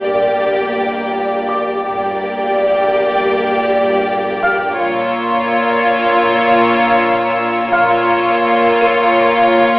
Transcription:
0, 0, Header, 1, 9, 480
1, 0, Start_track
1, 0, Tempo, 731707
1, 1224, Time_signature, 4, 2, 24, 8
1, 6422, End_track
2, 0, Start_track
2, 0, Title_t, "Grand piano"
2, 0, Program_c, 0, 0
2, 0, Control_c, 0, 64, 127
2, 0, Note_on_c, 0, 89, 37
2, 722, Note_off_c, 0, 89, 0
2, 975, Note_on_c, 0, 86, 42
2, 2394, Note_off_c, 0, 86, 0
2, 2904, Note_on_c, 0, 77, 33
2, 2904, Note_on_c, 0, 89, 49
2, 3157, Control_c, 0, 64, 0
2, 3259, Control_c, 0, 64, 127
2, 4318, Note_off_c, 0, 77, 0
2, 4318, Note_off_c, 0, 89, 0
2, 5063, Note_on_c, 0, 77, 38
2, 5066, Note_on_c, 0, 89, 45
2, 5778, Note_on_c, 0, 99, 41
2, 5781, Note_on_c, 0, 70, 35
2, 6422, Note_off_c, 0, 70, 0
2, 6422, Note_off_c, 0, 77, 0
2, 6422, Note_off_c, 0, 89, 0
2, 6422, Note_off_c, 0, 99, 0
2, 6422, End_track
3, 0, Start_track
3, 0, Title_t, "Violin section"
3, 0, Program_c, 1, 48
3, 3140, Note_on_c, 1, 82, 40
3, 3140, Note_on_c, 1, 88, 38
3, 6236, Note_off_c, 1, 88, 0
3, 6422, Note_off_c, 1, 82, 0
3, 6422, End_track
4, 0, Start_track
4, 0, Title_t, "Violin section"
4, 0, Program_c, 2, 48
4, 0, Note_on_c, 2, 74, 41
4, 1199, Note_off_c, 2, 74, 0
4, 1229, Note_on_c, 2, 74, 54
4, 3120, Note_off_c, 2, 74, 0
4, 3144, Note_on_c, 2, 73, 54
4, 5038, Note_off_c, 2, 73, 0
4, 5064, Note_on_c, 2, 73, 58
4, 6422, Note_off_c, 2, 73, 0
4, 6422, End_track
5, 0, Start_track
5, 0, Title_t, "Violin section"
5, 0, Program_c, 3, 48
5, 0, Note_on_c, 3, 67, 42
5, 1201, Note_off_c, 3, 67, 0
5, 1235, Note_on_c, 3, 67, 50
5, 3124, Note_off_c, 3, 67, 0
5, 3149, Note_on_c, 3, 65, 55
5, 5040, Note_off_c, 3, 65, 0
5, 5076, Note_on_c, 3, 65, 61
5, 6422, Note_off_c, 3, 65, 0
5, 6422, End_track
6, 0, Start_track
6, 0, Title_t, "Viola section"
6, 0, Program_c, 4, 48
6, 0, Note_on_c, 4, 58, 39
6, 1198, Note_off_c, 4, 58, 0
6, 1227, Note_on_c, 4, 58, 46
6, 3119, Note_off_c, 4, 58, 0
6, 3148, Note_on_c, 4, 58, 50
6, 5040, Note_off_c, 4, 58, 0
6, 5065, Note_on_c, 4, 58, 55
6, 6422, Note_off_c, 4, 58, 0
6, 6422, End_track
7, 0, Start_track
7, 0, Title_t, "Cello section"
7, 0, Program_c, 5, 48
7, 0, Note_on_c, 5, 43, 38
7, 1217, Note_off_c, 5, 43, 0
7, 1225, Note_on_c, 5, 43, 49
7, 3118, Note_off_c, 5, 43, 0
7, 3141, Note_on_c, 5, 46, 51
7, 5036, Note_off_c, 5, 46, 0
7, 5064, Note_on_c, 5, 46, 50
7, 6422, Note_off_c, 5, 46, 0
7, 6422, End_track
8, 0, Start_track
8, 0, Title_t, "Double bass section"
8, 0, Program_c, 6, 48
8, 1220, Note_on_c, 6, 31, 41
8, 1676, Note_off_c, 6, 31, 0
8, 3143, Note_on_c, 6, 34, 47
8, 3597, Note_off_c, 6, 34, 0
8, 5061, Note_on_c, 6, 34, 56
8, 5517, Note_off_c, 6, 34, 0
8, 6422, End_track
9, 0, Start_track
9, 0, Title_t, "Synth drone"
9, 0, Program_c, 7, 95
9, 0, Note_on_c, 7, 34, 57
9, 1197, Note_off_c, 7, 34, 0
9, 1223, Note_on_c, 7, 34, 62
9, 3117, Note_off_c, 7, 34, 0
9, 3141, Note_on_c, 7, 34, 63
9, 5037, Note_off_c, 7, 34, 0
9, 5064, Note_on_c, 7, 34, 65
9, 6422, Note_off_c, 7, 34, 0
9, 6422, End_track
0, 0, End_of_file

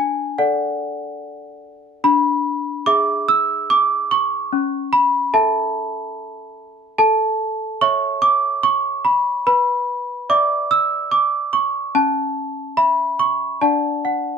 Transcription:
0, 0, Header, 1, 2, 480
1, 0, Start_track
1, 0, Key_signature, 3, "major"
1, 0, Tempo, 826446
1, 1184, Time_signature, 3, 2, 24, 8
1, 6458, Tempo, 839161
1, 8322, End_track
2, 0, Start_track
2, 0, Title_t, "Celesta"
2, 0, Program_c, 0, 8
2, 0, Control_c, 0, 64, 127
2, 0, Note_on_c, 0, 62, 56
2, 0, Note_on_c, 0, 80, 75
2, 0, Note_on_c, 0, 81, 73
2, 205, Note_off_c, 0, 62, 0
2, 219, Note_off_c, 0, 80, 0
2, 223, Note_on_c, 0, 78, 75
2, 224, Note_on_c, 0, 69, 45
2, 225, Note_on_c, 0, 74, 48
2, 944, Note_off_c, 0, 78, 0
2, 1162, Note_off_c, 0, 69, 0
2, 1163, Note_off_c, 0, 74, 0
2, 1184, Note_on_c, 0, 62, 59
2, 1185, Note_on_c, 0, 83, 95
2, 1194, Control_c, 0, 64, 0
2, 1198, Note_off_c, 0, 81, 0
2, 1287, Control_c, 0, 64, 127
2, 1651, Note_off_c, 0, 62, 0
2, 1663, Note_on_c, 0, 86, 98
2, 1665, Note_on_c, 0, 68, 51
2, 1666, Note_off_c, 0, 83, 0
2, 1667, Note_on_c, 0, 76, 54
2, 1906, Note_off_c, 0, 86, 0
2, 1908, Note_on_c, 0, 88, 106
2, 2149, Note_off_c, 0, 88, 0
2, 2150, Note_on_c, 0, 86, 97
2, 2389, Note_off_c, 0, 86, 0
2, 2389, Note_on_c, 0, 85, 88
2, 2605, Note_off_c, 0, 68, 0
2, 2606, Note_off_c, 0, 76, 0
2, 2629, Note_on_c, 0, 61, 62
2, 2640, Control_c, 0, 64, 0
2, 2738, Control_c, 0, 64, 127
2, 2861, Note_on_c, 0, 83, 92
2, 2867, Note_off_c, 0, 85, 0
2, 3091, Note_off_c, 0, 61, 0
2, 3099, Note_on_c, 0, 69, 51
2, 3100, Note_on_c, 0, 81, 90
2, 3101, Note_on_c, 0, 76, 58
2, 3102, Note_off_c, 0, 83, 0
2, 3818, Note_off_c, 0, 81, 0
2, 4033, Note_off_c, 0, 69, 0
2, 4034, Note_off_c, 0, 76, 0
2, 4056, Note_on_c, 0, 81, 97
2, 4058, Note_on_c, 0, 69, 61
2, 4070, Control_c, 0, 64, 0
2, 4159, Control_c, 0, 64, 127
2, 4523, Note_off_c, 0, 69, 0
2, 4536, Note_off_c, 0, 81, 0
2, 4538, Note_on_c, 0, 85, 102
2, 4539, Note_on_c, 0, 73, 50
2, 4541, Note_on_c, 0, 76, 55
2, 4773, Note_on_c, 0, 86, 99
2, 4777, Note_off_c, 0, 85, 0
2, 5015, Note_off_c, 0, 86, 0
2, 5015, Note_on_c, 0, 85, 100
2, 5254, Note_on_c, 0, 83, 85
2, 5256, Note_off_c, 0, 85, 0
2, 5475, Note_off_c, 0, 73, 0
2, 5476, Note_off_c, 0, 76, 0
2, 5492, Note_off_c, 0, 83, 0
2, 5498, Note_on_c, 0, 71, 63
2, 5499, Note_on_c, 0, 83, 90
2, 5509, Control_c, 0, 64, 0
2, 5598, Control_c, 0, 64, 127
2, 5963, Note_off_c, 0, 71, 0
2, 5978, Note_off_c, 0, 83, 0
2, 5979, Note_on_c, 0, 74, 48
2, 5981, Note_on_c, 0, 76, 49
2, 5981, Note_on_c, 0, 86, 91
2, 6218, Note_off_c, 0, 86, 0
2, 6220, Note_on_c, 0, 88, 92
2, 6455, Note_on_c, 0, 86, 84
2, 6458, Note_off_c, 0, 88, 0
2, 6693, Note_off_c, 0, 86, 0
2, 6693, Note_on_c, 0, 85, 85
2, 6909, Note_off_c, 0, 74, 0
2, 6910, Note_off_c, 0, 76, 0
2, 6931, Note_off_c, 0, 85, 0
2, 6932, Note_on_c, 0, 61, 57
2, 6933, Note_on_c, 0, 81, 81
2, 6940, Control_c, 0, 64, 0
2, 7025, Control_c, 0, 64, 127
2, 7392, Note_off_c, 0, 61, 0
2, 7403, Note_on_c, 0, 76, 48
2, 7403, Note_on_c, 0, 83, 84
2, 7407, Note_off_c, 0, 81, 0
2, 7644, Note_off_c, 0, 83, 0
2, 7645, Note_on_c, 0, 85, 78
2, 7863, Note_off_c, 0, 76, 0
2, 7885, Note_on_c, 0, 62, 47
2, 7885, Note_on_c, 0, 74, 38
2, 7885, Note_on_c, 0, 81, 71
2, 7887, Note_off_c, 0, 85, 0
2, 7889, Note_on_c, 0, 78, 38
2, 7898, Control_c, 0, 64, 0
2, 7989, Control_c, 0, 64, 127
2, 8126, Note_off_c, 0, 78, 0
2, 8131, Note_off_c, 0, 81, 0
2, 8133, Note_on_c, 0, 78, 63
2, 8322, Note_off_c, 0, 62, 0
2, 8322, Note_off_c, 0, 74, 0
2, 8322, Note_off_c, 0, 78, 0
2, 8322, End_track
0, 0, End_of_file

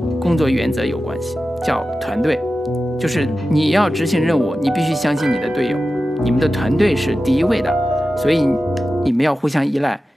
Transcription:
0, 0, Header, 1, 2, 480
1, 0, Start_track
1, 0, Tempo, 1058201
1, 23, Time_signature, 6, 3, 24, 8
1, 983, Tempo, 1008403
1, 2903, Tempo, 985222
1, 4312, End_track
2, 0, Start_track
2, 0, Title_t, "Grand piano"
2, 0, Program_c, 0, 0
2, 0, Control_c, 0, 64, 127
2, 9, Note_on_c, 0, 40, 43
2, 31, Control_c, 0, 64, 0
2, 98, Control_c, 0, 64, 127
2, 131, Note_on_c, 0, 47, 30
2, 257, Note_on_c, 0, 66, 34
2, 333, Note_off_c, 0, 47, 0
2, 376, Note_on_c, 0, 68, 39
2, 455, Note_off_c, 0, 66, 0
2, 497, Note_on_c, 0, 71, 36
2, 573, Note_off_c, 0, 68, 0
2, 618, Note_on_c, 0, 76, 38
2, 693, Note_off_c, 0, 71, 0
2, 734, Note_on_c, 0, 78, 55
2, 814, Note_off_c, 0, 76, 0
2, 856, Note_on_c, 0, 76, 34
2, 930, Note_off_c, 0, 78, 0
2, 977, Note_on_c, 0, 71, 40
2, 1051, Note_off_c, 0, 76, 0
2, 1103, Note_on_c, 0, 66, 33
2, 1172, Note_off_c, 0, 71, 0
2, 1220, Note_on_c, 0, 47, 37
2, 1292, Note_off_c, 0, 66, 0
2, 1337, Note_on_c, 0, 66, 36
2, 1409, Note_off_c, 0, 47, 0
2, 1431, Note_off_c, 0, 40, 0
2, 1454, Note_on_c, 0, 43, 48
2, 1456, Note_off_c, 0, 66, 0
2, 1464, Control_c, 0, 64, 0
2, 1546, Control_c, 0, 64, 127
2, 1578, Note_on_c, 0, 50, 34
2, 1692, Note_on_c, 0, 66, 34
2, 1769, Note_off_c, 0, 50, 0
2, 1814, Note_on_c, 0, 67, 38
2, 1887, Note_off_c, 0, 66, 0
2, 1928, Note_on_c, 0, 71, 41
2, 2007, Note_off_c, 0, 67, 0
2, 2047, Note_on_c, 0, 74, 41
2, 2125, Note_off_c, 0, 71, 0
2, 2174, Note_on_c, 0, 78, 61
2, 2246, Note_off_c, 0, 74, 0
2, 2291, Note_on_c, 0, 74, 39
2, 2372, Note_off_c, 0, 78, 0
2, 2413, Note_on_c, 0, 71, 44
2, 2414, Note_on_c, 0, 90, 34
2, 2425, Note_on_c, 0, 91, 35
2, 2441, Note_on_c, 0, 95, 36
2, 2454, Note_on_c, 0, 98, 34
2, 2492, Note_off_c, 0, 74, 0
2, 2542, Note_on_c, 0, 66, 36
2, 2614, Note_off_c, 0, 71, 0
2, 2655, Note_on_c, 0, 50, 39
2, 2736, Note_off_c, 0, 66, 0
2, 2781, Note_on_c, 0, 66, 43
2, 2850, Note_off_c, 0, 50, 0
2, 2879, Note_off_c, 0, 90, 0
2, 2882, Note_off_c, 0, 43, 0
2, 2885, Note_off_c, 0, 91, 0
2, 2893, Note_off_c, 0, 95, 0
2, 2897, Note_on_c, 0, 35, 52
2, 2899, Note_off_c, 0, 98, 0
2, 2900, Note_off_c, 0, 66, 0
2, 2912, Control_c, 0, 64, 0
2, 2978, Control_c, 0, 64, 127
2, 3015, Note_on_c, 0, 42, 37
2, 3141, Note_on_c, 0, 65, 38
2, 3208, Note_off_c, 0, 42, 0
2, 3258, Note_on_c, 0, 69, 41
2, 3331, Note_off_c, 0, 65, 0
2, 3377, Note_on_c, 0, 71, 43
2, 3451, Note_off_c, 0, 69, 0
2, 3498, Note_on_c, 0, 75, 42
2, 3571, Note_off_c, 0, 71, 0
2, 3618, Note_on_c, 0, 77, 62
2, 3692, Note_off_c, 0, 75, 0
2, 3735, Note_on_c, 0, 75, 43
2, 3812, Note_off_c, 0, 77, 0
2, 3857, Note_on_c, 0, 71, 45
2, 3929, Note_off_c, 0, 75, 0
2, 3978, Note_on_c, 0, 65, 40
2, 4051, Note_off_c, 0, 71, 0
2, 4099, Note_on_c, 0, 42, 38
2, 4172, Note_off_c, 0, 65, 0
2, 4225, Note_on_c, 0, 65, 41
2, 4293, Note_off_c, 0, 42, 0
2, 4312, Note_off_c, 0, 35, 0
2, 4312, Note_off_c, 0, 65, 0
2, 4312, End_track
0, 0, End_of_file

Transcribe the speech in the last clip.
工作原则有关系，叫团队，就是你要执行任务，你必须相信你的队友，你们的团队是第一位的，所以你们要互相依赖。